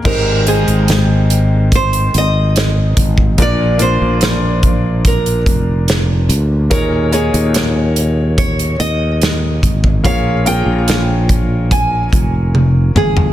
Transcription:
<<
  \new Staff \with { instrumentName = "Nylon-string guitar" } { \time 4/4 \key aes \major \tempo 4 = 72 bes'8 aes'4. c''8 ees''4. | d''8 c''4. bes'4. r8 | bes'8 aes'4. des''8 ees''4. | f''8 g''4. aes''4. aes'8 | }
  \new Staff \with { instrumentName = "Grand piano" } { \time 4/4 \key aes \major <aes ees' g' c''>8 <aes ees' c'' g''>2 r4. | <bes d' f' d''>8 <bes d' f' d''>2 r4. | <bes ees' aes' des''>8 <bes ees' aes' des''>2 r4. | <bes f' aes' des''>8 <bes f' aes' bes'>2 r4. | }
  \new Staff \with { instrumentName = "Grand piano" } { \clef bass \time 4/4 \key aes \major <aes, ees>4. r2 r8 | <bes, f>4. r2 r8 | bes,4. r2 r8 | r1 | }
  \new Staff \with { instrumentName = "Fretless electric bass" } { \clef bass \time 4/4 \key aes \major aes,,8. aes,,4.~ aes,,16 aes,,4 aes,,8 | bes,,8. bes,,4.~ bes,,16 f,,4 d,8 | ees,8. ees,4.~ ees,16 ees,4 aes,,8 | bes,,8. bes,,4.~ bes,,16 f,,4 g,,8 | }
  \new DrumStaff \with { instrumentName = "Drums" } \drummode { \time 4/4 <cymc bd>8 hh16 hh16 <hh sn>8 hh8 <hh bd>16 hh16 hh8 <hh sn>8 <hh bd>16 bd16 | <hh bd>8 hh8 <hh sn>8 <hh bd>8 <hh bd>16 hh16 <hh bd>8 <hh sn>8 hh8 | <hh bd>8 hh16 hh16 <hh sn>8 hh8 <hh bd>16 hh16 hh8 <hh sn>8 <hh bd>16 bd16 | <hh bd>8 hh8 <hh sn>8 <hh bd>8 <hh bd>8 <hh bd>8 tommh8 toml16 tomfh16 | }
>>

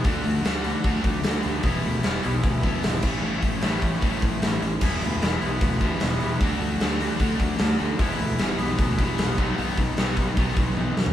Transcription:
<<
  \new Staff \with { instrumentName = "Distorted electric guitar" } { \time 4/4 \key e \mixolydian \tempo 4 = 151 <d a d' fis'>4. <d a d' fis'>2~ <d a d' fis'>8 | <e gis b e'>4. <e gis b e'>2 <a, e a cis' e'>8~ | <a, e a cis' e'>4 <a, e a cis' e'>2~ <a, e a cis' e'>8 r8 | <e gis b e'>4. <e gis b e'>2~ <e gis b e'>8 |
<d a d' fis'>4. <d a d' fis'>2~ <d a d' fis'>8 | <e gis b e'>4. <e gis b e'>2 <b, dis fis b dis'>8~ | <b, dis fis b dis'>4 <b, dis fis b dis'>2~ <b, dis fis b dis'>8 r8 | }
  \new Staff \with { instrumentName = "Distorted electric guitar" } { \clef bass \time 4/4 \key e \mixolydian <d a d'>8 <d a>8 <d a d'>8 <d a>8 <d a d'>8 <d a>8 <d a>8 <d a>8 | <e, b, e>8 <e, b,>8 <e, b, e>8 <e, b,>8 <e, b,>8 <e, b, e>8 <e, b,>8 <a, e a>8 | <a, e a>8 <a, e>8 <a, e a>8 <a, e>8 <a, e a>8 <a, e>8 <a, e>8 <a, e>8 | <e, b, e>8 <e, b,>8 <e, b, e>8 <e, b,>8 <e, b,>8 <e, b, e>8 <e, b,>8 <e, b,>8 |
<d a d'>8 <d a>8 <d a d'>8 <d a>8 <d a d'>8 <d a>8 <d a>8 <d a>8 | <e, b, e>8 <e, b,>8 <e, b, e>8 <e, b,>8 <e, b,>8 <e, b, e>8 <e, b,>8 <b, fis b>8 | <b, fis b>8 <b, fis>8 <b, fis b>8 <b, fis>8 <b, fis b>8 <b, fis>8 <b, fis>8 <b, fis>8 | }
  \new Staff \with { instrumentName = "Distorted electric guitar" } { \clef bass \time 4/4 \key e \mixolydian <d a d'>8 <d a>8 <d a d'>8 <d a>8 <d a d'>8 <d a>8 <d a>8 <d a>8 | <e, b, e>8 <e, b,>8 <e, b, e>8 <e, b,>8 <e, b,>8 <e, b, e>8 <e, b,>8 <a, e a>8 | <a, e a>8 <a, e>8 <a, e a>8 <a, e>8 <a, e a>8 <a, e>8 <a, e>8 <a, e>8 | <e, b, e>8 <e, b,>8 <e, b, e>8 <e, b,>8 <e, b,>8 <e, b, e>8 <e, b,>8 <e, b,>8 |
<d a d'>8 <d a>8 <d a d'>8 <d a>8 <d a d'>8 <d a>8 <d a>8 <d a>8 | <e, b, e>8 <e, b,>8 <e, b, e>8 <e, b,>8 <e, b,>8 <e, b, e>8 <e, b,>8 <b, fis b>8 | <b, fis b>8 <b, fis>8 <b, fis b>8 <b, fis>8 <b, fis b>8 <b, fis>8 <b, fis>8 <b, fis>8 | }
  \new Staff \with { instrumentName = "Fingered electric bass" } { \clef bass \time 4/4 \key e \mixolydian d,8 d,8 d,4 d,8 d,8 d,8 d,8 | e,,8 d,8 e,,8 b,,8 d,4 gis,,8 a,,8 | a,,8 a,,8 a,,4 a,,8 a,,8 a,,8 a,,8 | e,,8 d,8 e,,8 b,,8 d,4 e,,8 e,8 |
d,8 d,8 d,4 d,8 d,8 d,8 d,8 | e,,8 d,8 e,,8 b,,8 d,4 ais,,8 b,,8 | b,,8 b,,8 b,,4 b,,8 b,,8 b,,8 fis,8 | }
  \new DrumStaff \with { instrumentName = "Drums" } \drummode { \time 4/4 <hho bd>8 hho8 <hho sn>8 hho8 <hho bd>16 sn16 <hho bd>8 <hho sn>8 hho8 | <hho bd>8 hho8 <hho sn>8 hho8 <hho bd>8 <hho bd>8 <hho sn>8 <cymc bd>8 | r8 <hho bd>8 <hho sn>8 <hho bd>16 sn16 <hho bd>8 <hho bd>8 <hho sn>8 hho8 | <cymc bd>8 hho8 <hho sn>8 hho8 <hho bd>16 sn16 <hho bd>8 <hho sn>8 hho8 |
<hho bd>8 hho8 <hho sn>8 hho16 sn16 <hho bd>8 <hho bd>8 <hho sn>8 hho8 | <hho bd>8 hho8 <hho sn>8 hho16 sn16 <hho bd>16 sn16 <hho bd>8 <hho sn>8 <hho bd>8 | hho8 <hho bd>8 <hho sn>8 <hho bd>8 <hho bd>16 sn16 <hho bd>8 tommh8 sn16 tomfh16 | }
>>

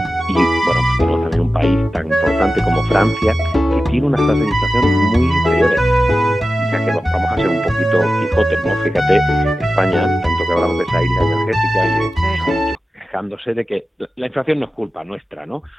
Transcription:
<<
  \new Staff \with { instrumentName = "Accordion" } { \time 4/4 \key a \major \tempo 4 = 188 fis''8 cis'''8 <b'' d'''>2 r4 | r2 r8 cis''8 e''8 fis''8~ | fis''8 cis'''8 cis'''2 r4 | r4 d'''8 cis'''8 <bes'' b''>2 |
cis'''8 b''8 e''8 cis''8 b'2 | e''4. gis''8 fis''4 e''4 | cis''4 b'4 cis''4 cis''8. r16 | fis''4. d''8 e''4 fis''4 |
b''4 cis'''4 b''4 b''8. r16 | a''4. cis'''8 b''4 a''4 | }
  \new Staff \with { instrumentName = "Nylon-string guitar" } { \time 4/4 \key a \major r4 <b e' gis'>8 r4. <b e' gis'>8 r8 | r4 <cis' e' a'>8 r4. <cis' e' a'>8 r8 | r4 <cis' e' a'>8 r4 e''8 <cis' e' a' cis''>8 b'8 | r4 <d' fis' a'>8 r4. <d' fis' a'>8 r8 |
r4 <b e' gis'>8 r4. <b e' gis'>8 r8 | r4 <cis' e' a'>8 r4. <cis' e' a'>8 r8 | r4 <cis' e' a'>8 r4. <cis' e' a'>8 r8 | r4 <d' fis' a'>8 r4. <d' fis' a'>8 r8 |
r4 <b e' gis'>8 r4. <b e' gis'>8 r8 | r4 <cis' e' a'>8 r4. <cis' e' a'>8 r8 | }
  \new Staff \with { instrumentName = "Upright bass" } { \clef bass \time 4/4 \key a \major e,2 b,,4 e,4 | a,,2 e,4 cis,4 | a,,2 e,4 cis,4 | d,2 a,,4 fis,4 |
e,2 b,,4 gis,4 | a,2 e,4 cis4 | a,2 e,4 a,,4 | d,2 a,,4 fis,4 |
e,2 b,,4 gis,4 | a,,2 e,4 cis,4 | }
>>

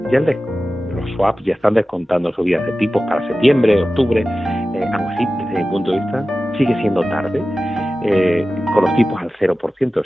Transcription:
<<
  \new Staff \with { instrumentName = "Grand piano" } { \time 3/4 \key bes \major \tempo 4 = 160 c''4 bes'2~ | bes'2~ bes'8 r8 | d''4 f''8 d''8 ees''8 c''8 | d''4. f''8 g''4 |
f''8 g''8 aes''4 g''4 | f''4 d''4 f''4 | ees''4. g''8 g''4 | ees''4. bes''8 g''4 | }
  \new Staff \with { instrumentName = "Grand piano" } { \time 3/4 \key bes \major <bes, bes d'>4 f,4 bes,,4 | r2. | bes,4 <bes d'>4 <f bes d'>4 | f,4 <bes d'>4 <f bes d'>4 |
aes,4 <bes d'>4 <f bes d'>4 | aes,4 <bes d'>4 <f bes d'>4 | g,4 <bes ees'>4 <ees bes ees'>4 | g,4 <bes ees'>4 <ees bes ees'>4 | }
>>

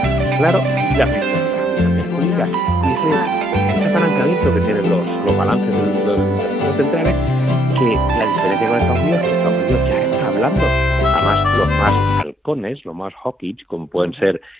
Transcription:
<<
  \new Staff \with { instrumentName = "Electric slide guitar" } { \time 4/4 \key c \major \tempo 4 = 137 \tuplet 3/2 { e''8 d''8 g''8 e''8 d''8 g''8 e''8 d''8 c''8~ } c''4~ | c''8 r8 \tuplet 3/2 { r4 b''8~ b''8 a''8 b''8 a''8 g''8 f''8 } | \tuplet 3/2 { g''8 e''8 d''8 } b'2. | r1 |
r4 \tuplet 3/2 { r4 b''8~ b''8 a''8 b''8 a''8 g''8 g''8 } | \tuplet 3/2 { g''8 e''8 d''8 } c''2. | \key c \lydian r1 | }
  \new Staff \with { instrumentName = "Harmonica" } { \time 4/4 \key c \major r1 | r1 | r1 | r1 |
r1 | r1 | \key c \lydian c''4 e''4 d''8 c''8 b'4 | }
  \new Staff \with { instrumentName = "Upright piano" } { \time 4/4 \key c \major << { r1 | r1 | r1 | r2 r8 f''8 g''8 a''8 |
r1 | r2 r8 a''8 g''8 e''8 | \key c \lydian r1 | } \\ { r1 | r1 | <g' a' b'>4 <g' a' b'>8 <g' a' d''>8 <f' g' a'>4 <f' g' a'>4 | <g' a' b'>4 <g' a' b'>8 <g' a' b'>8 <g' a' b'>4 <g' a' d''>4 |
<e' c'' d''>4 <e' c'' d''>8 <e' c'' d''>8 <e' c'' d''>4 <e' c'' d''>4 | <g' a' f''>4 <g' a' f''>8 <g' a' f''>8 <e' c'' d''>4 <e' c'' d''>4 | <e' g' c'' e''>4 <e' g' c'' e''>8 <d' g' b' d''>4. <d' g' b' d''>4 | } >> }
  \new Staff \with { instrumentName = "Twelve-string acoustic guitar" } { \time 4/4 \key c \major <c e g c' d' g'>8 <g c' d' g'>16 <g c' d' g'>16 <c e g c' d' g'>16 <g c' d' g'>16 <g c' d' g'>16 <g c' d' g'>8. <g c' d' g'>16 <g c' d' g'>16 <c e g c' d' g'>16 <g c' d' g'>16 <g c' d' g'>8 | <f a c' f' g'>8 <a c' f' g'>16 <c' f' g'>16 <f a c' f' g'>8 <a c' f' g'>16 <c' f' g'>8. <a c' f' g'>16 <c' f' g'>16 <f a c' f' g'>16 <c' f' g'>16 <a c' f' g'>8 | <g, d a b d' g'>8 <a b d' g'>16 <a b d' g'>16 <g, d a b d' g'>8 <a b d' g'>16 <a b d' g'>16 <f a c' f' g'>8 <a c' f' g'>16 <c' f' g'>16 <f a c' f' g'>16 <c' f' g'>16 <a c' f' g'>8 | <g, d a b d' g'>8 <a b d' g'>16 <a b d' g'>16 <g, d a b d' g'>16 <a b d' g'>16 <a b d' g'>16 <a b d' g'>8. <a b d' g'>16 <a b d' g'>16 <g, d a b d' g'>16 <a b d' g'>16 <a b d' g'>8 |
<c e g c' d' g'>8 <g c' d' g'>16 <g c' d' g'>16 <c e g c' d' g'>8 <g c' d' g'>16 <g c' d' g'>8. <g c' d' g'>16 <g c' d' g'>16 <c e g c' d' g'>16 <g c' d' g'>16 <g c' d' g'>8 | <f a c' f' g'>8 <a c' f' g'>16 <c' f' g'>16 <f a c' f' g'>8 <a c' f' g'>16 <c' f' g'>16 <c e g c' d' g'>8 <g c' d' g'>16 <g c' d' g'>16 <c e g c' d' g'>16 <g c' d' g'>16 <g c' d' g'>8 | \key c \lydian <c g c' e' g'>8. <c' e' g'>16 <c g c' e' g'>8 <g b d' g'>16 <g b d' g'>8 <g b d' g'>8. <g, d g b d' g'>16 <g b d' g'>16 <g b d' g'>16 <b d' g'>16 | }
  \new Staff \with { instrumentName = "Clean electric guitar" } { \clef bass \time 4/4 \key c \major c4 c'8 g8 d'8 g8 c'8 d'8 | f4 c'8 g8 f'8 g8 c'8 f'8 | g4 d'8 g8 f8 g8 c'8 f'8 | g4 d'8 g8 b8 g8 d'8 b8 |
c4 g8 e8 d'8 e8 g8 d'8 | f4 a8 f8 c8 e8 g8 d'8 | \key c \lydian r1 | }
  \new Staff \with { instrumentName = "Fingered electric bass" } { \clef bass \time 4/4 \key c \major c,8 c4. c,8 r4. | f,8 f4. f,8 r4. | g,8 g4. f,8 r4. | g,8 g4. g,8 r4. |
c,8 c4. c,8 r4. | f,8 f4. c,8 r4. | \key c \lydian c,4. g,,4 d,8 g,,4 | }
>>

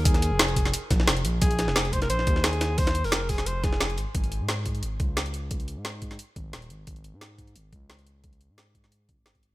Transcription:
<<
  \new Staff \with { instrumentName = "Alto saxophone" } { \time 4/4 \key aes \mixolydian \tempo 4 = 176 aes'2 r2 | aes'4. c''16 bes'16 c''4 aes'4 | c''8. bes'8. aes'8 c''8 aes'4 r8 | r1 |
r1 | r1 | r1 | }
  \new Staff \with { instrumentName = "Analog synth bass" } { \clef bass \time 4/4 \key aes \mixolydian ees,8. f,,4~ f,,16 r8 bes,,8 f,,8 bes,,8 | bes,,8. f,,4~ f,,16 bes,,8 ees,4.~ | ees,8. f,,4~ f,,16 f,,4 f,,8 aes,,16 r16 | aes,,8. aes,4~ aes,16 aes,,8 des,4.~ |
des,8. aes,4~ aes,16 r8 aes,,8 ees,,8 aes,,8 | aes,,8. aes,4~ aes,16 aes,,8 des,4.~ | des,8. aes,4.~ aes,16 des,16 aes,,4~ aes,,16 | }
  \new DrumStaff \with { instrumentName = "Drums" } \drummode { \time 4/4 <hh bd>16 <hh sn>16 hh8 <hh sn>16 hh16 <hh bd>16 <hh sn>16 hh8 <hh bd sn>16 sn16 <hh sn>16 hh16 hh8 | <hh bd>16 hh16 <hh sn>16 sn16 <hh sn>16 hh16 <hh bd>16 <hh sn>16 hh16 sn16 <hh bd>16 sn16 <hh sn>16 hh16 <hh sn>8 | <hh hho bd>16 <hh sn>16 hh16 hho16 <hh sn>8 <hh hho bd>16 <hh sn>16 hh8 <hh bd sn>16 sn16 <hh sn>16 hh16 hh8 | <hh bd>16 hh16 hh8 <hh sn>8 <hh bd>16 hh16 hh8 <hh bd>8 <hh sn>16 hh16 hh8 |
<hh bd>16 hh16 hh8 <hh sn>8 <hh bd>16 <hh sn>16 hh8 <hh bd>8 <hh sn>16 hh16 hh8 | <hh bd>16 hh16 hh8 <hh sn>8 <hh bd>16 hh16 hh8 <hh bd>8 <hh sn>16 hh16 hh8 | <hh bd>16 hh16 hh8 <hh sn>8 <hh bd>16 <hh sn>16 hh8 <hh bd>8 <hh sn>16 <hh bd>16 hh8 | }
>>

